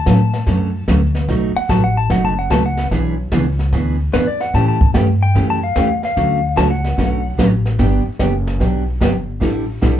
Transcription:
Already playing: electric slide guitar A5
0.06 upright bass A2, steel-string acoustic guitar D3 F#3 A3 C#4 F#4, kick, snare, hi-hat pedal
0.33 snare
0.46 upright bass F#2, steel-string acoustic guitar D3 F#3 A3 C#4 F#4, brush sweep, kick, snare
0.88 upright bass D2, steel-string acoustic guitar D3 F#3 A3 C#4 F#4, kick, snare, hi-hat pedal
1.15 snare
1.28 upright bass B1, steel-string acoustic guitar B2 F#3 A3 D#4 F#4, brush sweep, kick, snare
1.56 electric slide guitar F#5, muted upright bass stroke
1.69 upright bass A1, steel-string acoustic guitar B2 F#3 A3 D#4 F#4, electric slide guitar A5, kick, snare, hi-hat pedal
1.84 electric slide guitar F#5
1.97 electric slide guitar A5
2.10 upright bass F#1, steel-string acoustic guitar B2 F#3 A3 D#4 F#4, electric slide guitar F#5, brush sweep, kick, snare
2.25 electric slide guitar A5
2.39 electric slide guitar F#5
2.50 upright bass C#2, steel-string acoustic guitar B2 F#3 A3 D#4 F#4, electric slide guitar A5, kick, snare, hi-hat pedal
2.66 electric slide guitar F#5
2.77 snare
2.91 upright bass B1, steel-string acoustic guitar B2 E3 B3 D4 G#4, brush sweep, kick, snare
3.32 upright bass C#2, steel-string acoustic guitar B2 E3 B3 D4 G#4, kick, snare, hi-hat pedal
3.59 snare
3.73 upright bass D2, steel-string acoustic guitar B2 E3 B3 D4 G#4, brush sweep, kick, snare
4.13 upright bass E2, steel-string acoustic guitar B2 E3 B3 D4 G#4, electric slide guitar B4, kick, snare, hi-hat pedal
4.27 electric slide guitar D5
4.40 electric slide guitar F#5, snare
4.54 upright bass A2, steel-string acoustic guitar C#3 E3 A3 C#4 G4, electric slide guitar A5, brush sweep, kick, snare
4.68 electric slide guitar A5
4.81 kick
4.94 upright bass G2, steel-string acoustic guitar C#3 E3 A3 C#4 G4, kick, snare, hi-hat pedal
5.23 electric slide guitar G5
5.35 upright bass F#2, steel-string acoustic guitar C#3 E3 A3 C#4 G4, brush sweep, kick, snare
5.50 electric slide guitar A5
5.63 electric slide guitar F5
5.75 upright bass E2, steel-string acoustic guitar C#3 E3 A3 C#4 G4, kick, snare, hi-hat pedal
6.03 electric slide guitar F5, snare
6.16 upright bass D2, steel-string acoustic guitar D3 F#3 A3 C#4 F#4, brush sweep, kick, snare
6.56 upright bass C#2, steel-string acoustic guitar D3 F#3 A3 C#4 F#4, electric slide guitar A5, kick, snare, hi-hat pedal
6.71 electric slide guitar F#5
6.84 snare
6.97 upright bass B1, steel-string acoustic guitar D3 F#3 A3 C#4 F#4, brush sweep, kick, snare
7.38 upright bass A1, steel-string acoustic guitar D3 F#3 A3 C#4 F#4, kick, snare, hi-hat pedal
7.66 snare
7.79 upright bass G1, steel-string acoustic guitar D3 F#3 B3 D4 G4, brush sweep, kick, snare
8.06 muted upright bass stroke
8.19 upright bass F#1, steel-string acoustic guitar D3 F#3 B3 D4 G4, kick, snare, hi-hat pedal
8.47 snare
8.59 upright bass B1, steel-string acoustic guitar D3 F#3 B3 D4 G4, brush sweep, kick, snare
9.00 upright bass G1, steel-string acoustic guitar D3 F#3 B3 D4 G4, kick, snare, hi-hat pedal
9.40 upright bass A1, steel-string acoustic guitar D3 G3 D4 E4 A4, brush sweep, kick, snare
9.81 upright bass B1, steel-string acoustic guitar D3 G3 D4 E4 A4, kick, snare, hi-hat pedal

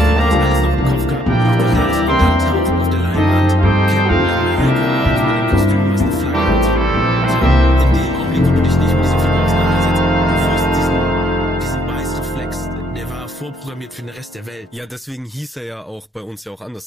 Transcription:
Already playing: upright bass D2, hollow-body jazz guitar G2 F3 A#3 D4, trombone section A3, trumpet section F4 A#4 D5 A5
0.17 trombone section D3 F3 A#3, trumpet section G4 D5 F5 A#5
0.31 upright bass C#2, hollow-body jazz guitar G2 F3 A#3 D4, grand piano G3 A#3 D4 F4 A4
0.78 upright bass C2, hollow-body jazz guitar C3 E3 A#3 D4
1.10 muted upright bass stroke
1.26 upright bass A#1, hollow-body jazz guitar C3 E3 A#3 D4, trombone section A#3 E4 G4, trumpet section E4 A#4 D5 G5
1.59 grand piano G3 C4 D4 E4 A#4
1.72 upright bass D2, hollow-body jazz guitar C3 E3 A#3 D4, trombone section E3 G3 A#3, trumpet section G4 D5 E5 A#5
2.06 trombone section E3 G3 C4, trumpet section A#4 E5 G5 C6
2.20 upright bass E2, hollow-body jazz guitar C3 E3 A#3 D4
2.52 grand piano G3 C4 D#4 F4 G4
2.68 upright bass F2, hollow-body jazz guitar F3 A3 D#4
2.72 hollow-body jazz guitar G4
3.14 upright bass F#2, hollow-body jazz guitar F3 A3 D#4 G4, trombone section A3 C4 D#4, trumpet section C4 G4 A4 D#5
3.58 trombone section C4 D#4 G4, trumpet section D#4 A4 C5 F5 G5
3.63 upright bass G2, hollow-body jazz guitar F3 A3 D#4 G4
4.07 upright bass F2, hollow-body jazz guitar F3 A3, trombone section A3 C4 F4, trumpet section D#4 A4 C5 F5
4.12 hollow-body jazz guitar D#4 G4
4.56 upright bass C3, hollow-body jazz guitar C3 E3, trombone section G3 A#3 E4, trumpet section D4 G4 A#4 E5
4.60 hollow-body jazz guitar A#3 D4
5.05 upright bass A#2, hollow-body jazz guitar C3 E3 A#3 D4
5.52 upright bass G2, hollow-body jazz guitar C3 E3 A#3 D4, grand piano G3 C4 D4 E4 A#4
5.99 upright bass E2, hollow-body jazz guitar C3 E3 A#3 D4
6.32 trombone section C3 E3 G3, trumpet section A3 C4 G4
6.47 upright bass A1, hollow-body jazz guitar A2 G3 C4 E4, grand piano G3 A3 C4 E4 G4
6.75 trombone section C3 E3 A3, trumpet section G3 C4 E4 A4
6.94 upright bass A#1, hollow-body jazz guitar A2 G3 C4 E4
7.23 trombone section E3 G3 C4, trumpet section A3 E4 G4 C5
7.40 upright bass C2, hollow-body jazz guitar C3 G3, grand piano E3 A#3 C4 D4 A4, trombone section G3 A#3 E4, trumpet section C4 G4 A#4 E5
7.44 hollow-body jazz guitar A#3 E4
7.89 upright bass G1, hollow-body jazz guitar C3 G3 A#3 E4
8.24 grand piano F2
8.29 grand piano C3
8.34 upright bass F1, hollow-body jazz guitar F2, trombone section F2 C3 D#3 A3, grand piano D#3, trumpet section D#4 A4 C5 F5
8.39 hollow-body jazz guitar D#3 A3, grand piano A3
8.44 grand piano D#4
8.49 grand piano G4
8.84 grand piano C5
8.92 grand piano D#5
9.00 grand piano G5
9.09 grand piano C6
9.19 grand piano D#6
9.30 grand piano G6
9.41 grand piano C7

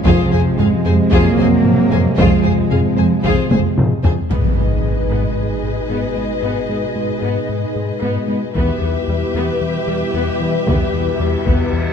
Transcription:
0.04 double bass section F2, analog synth bass F2, trombone section C3 G#3, french horn section C3, cello section F3, analog synth pad G#3 C4 G#4, violin section F4 C5, viola section G#4, taiko
0.32 double bass section F2, analog synth bass F2, viola section G#4, violin section C5 G#5
0.58 double bass section F2, analog synth bass F2, french horn section F3, cello section G#3, violin section G#4 F5, viola section G#4, taiko low-mid
0.85 double bass section F2, analog synth bass F2, viola section G#4, violin section C5 G#5
1.11 double bass section F2, analog synth bass F2, french horn section F#3, cello section A#3, violin section F4 C5, viola section G#4, taiko
1.38 analog synth bass F2, double bass section F2, viola section G#4, violin section C5 G#5
1.64 analog synth bass F3, taiko low-mid
1.91 analog synth bass F2, double bass section F2, viola section G#4, violin section C5 G#5, taiko low-mid
2.16 double bass section F2, analog synth bass F2, french horn section F3, cello section G#3, violin section F4 C5, viola section G#4, taiko
2.43 double bass section F2, analog synth bass F2, viola section G#4, violin section C5 G#5
2.70 double bass section F2, analog synth bass F2, violin section G#4 F5, viola section G#4, taiko low-mid
2.97 analog synth bass F2, double bass section F2, viola section G#4, violin section C5 G#5
3.24 analog synth bass F2, double bass section F2, violin section F4 C5, viola section G#4, taiko
3.50 analog synth bass F2, double bass section F2, viola section G#4, violin section C5 G#5, taiko high
3.78 analog synth bass F3, taiko low-mid
4.03 double bass section F2, analog synth bass F2, viola section G#4, violin section C5 G#5, taiko low
4.30 analog synth bass G#2, cello section G#2, trombone section B2 G#3, analog synth pad G#3 D#4 G#4 B4, viola section B3 G#4, violin section B4 D#5, taiko, impact
4.57 analog synth bass G#2, cello section G#2, viola section B3
4.83 analog synth bass G#2, cello section G#2, viola section G#3
5.10 analog synth bass G#2, cello section G#2, viola section B3
5.36 analog synth bass G#2
5.63 cello section G#2, analog synth bass G#2, viola section G#3
5.90 analog synth bass G#2, cello section G#2, viola section B3
6.16 cello section G#2, analog synth bass G#3, viola section B3
6.42 analog synth bass G#2, cello section G#2, viola section B3
6.69 analog synth bass G#2, cello section G#2, viola section B3
6.96 analog synth bass G#2, cello section G#2, viola section G#3
7.22 analog synth bass G#2, cello section G#2, viola section B3
7.49 analog synth bass G#2
7.75 cello section G#2, analog synth bass G#2, viola section G#3
8.02 cello section G#2, analog synth bass G#2, viola section B3
8.28 cello section G#2, analog synth bass G#3, viola section B3
8.55 analog synth bass E2, cello section E2, trombone section B2 G3, analog synth pad B3 E4 G4 B4, viola section B3 G4, violin section B4 E5, taiko
8.81 analog synth bass E2, cello section E2, viola section B3
9.08 analog synth bass E2, cello section E2, viola section G3
9.34 analog synth bass E2, cello section E2, viola section B3
9.61 analog synth bass E2
9.87 analog synth bass E2, cello section E2, viola section G3
10.14 analog synth bass E2, cello section E2, viola section B3
10.40 cello section E2, analog synth bass E3, viola section B3
10.67 analog synth bass E2, viola section B3, taiko, reverse cymbal
10.94 analog synth bass E2, cello section E2, viola section B3
11.20 analog synth bass E2, cello section E2, viola section G3
11.46 analog synth bass E2, cello section E2, viola section B3, taiko
11.73 analog synth bass E2

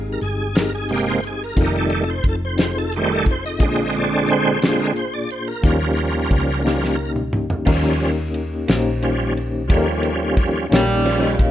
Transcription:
Already playing: fingered electric bass G#1, tine electric piano G#3 C4 D#4 G4 G#4
0.13 tonewheel organ A#4
0.21 fingered electric bass G1, tonewheel organ G#4, closed hi-hat
0.54 tine electric piano C4 D#4 G4 G#4, tonewheel organ A#4, snare, closed hi-hat
0.75 tonewheel organ G#4
0.89 tonewheel organ C3 G#3 A#3 G4, closed hi-hat
1.08 tonewheel organ C5
1.24 tonewheel organ G#4, closed hi-hat
1.44 tonewheel organ A#4
1.56 fingered electric bass F1, tine electric piano C4 D#4 F4 A4, kick, closed hi-hat
1.61 tonewheel organ D#3 G3 A3
1.78 tonewheel organ A4
1.90 closed hi-hat
1.95 tonewheel organ A4
2.10 tonewheel organ C5
2.24 fingered electric bass F1, kick, closed hi-hat
2.29 tonewheel organ A4
2.45 tonewheel organ C5
2.56 tine electric piano C4 D#4 F4 G#4, snare, closed hi-hat
2.66 tine electric piano A4
2.78 tonewheel organ A4
2.92 closed hi-hat
2.96 tonewheel organ D#3 G3 A3 C5
3.12 tonewheel organ A4
3.26 kick, closed hi-hat
3.31 tonewheel organ C5
3.46 tonewheel organ D#5
3.59 fingered electric bass A#1, tine electric piano A#2 A#3 D4 F4 G#4, tonewheel organ G#3, kick, closed hi-hat
3.63 tonewheel organ D3 C4
3.93 closed hi-hat
3.97 tonewheel organ D5
4.28 fingered electric bass G#1, closed hi-hat
4.32 tonewheel organ C5
4.61 tonewheel organ D3 G#3 C4, tine electric piano A#3 D4 F4 G#4, snare, closed hi-hat
4.80 tonewheel organ A#4
4.96 tonewheel organ C5, closed hi-hat
5.14 tonewheel organ D5
5.30 tonewheel organ C5, closed hi-hat
5.48 tonewheel organ A#4
5.62 fingered electric bass D#2, tine electric piano D#3 A#3 C#4 D#4 G4, tonewheel organ F3 G3, kick, closed hi-hat
5.67 tonewheel organ C#4
5.97 closed hi-hat
6.31 fingered electric bass C#2, kick, closed hi-hat
6.64 tonewheel organ F3 G3 C#4, tine electric piano A#3 C#4 D#4 G4, snare
6.84 snare
7.16 mid tom
7.33 mid tom
7.50 floor tom
7.65 fingered electric bass D#2, tine electric piano D#3 A#3 C#4 D#4 G4 A#4, tonewheel organ F3 G3 C#4, kick, crash
8.00 ride bell
8.34 ride bell
8.68 fingered electric bass A#1, tine electric piano A#3 C#4 D#4 G4 C5, snare, ride bell
9.02 tonewheel organ F3 G3 C#4, ride bell
9.37 ride bell
9.68 fingered electric bass D#2, tine electric piano D#3 A#3 C#4 D#4 G4 A4, tonewheel organ F3 G3 C#4, kick, ride bell
9.78 tine electric piano A#4
10.03 ride bell
10.37 kick, ride bell
10.70 fingered electric bass A#1, saxophone section A#2 C#3 G3, tine electric piano A#3 C#4 D#4 G4 C#5, snare, ride bell
11.05 tonewheel organ F3 G3 C#4, ride bell
11.21 tine electric piano G4 D#5
11.39 tine electric piano F5, kick, ride bell

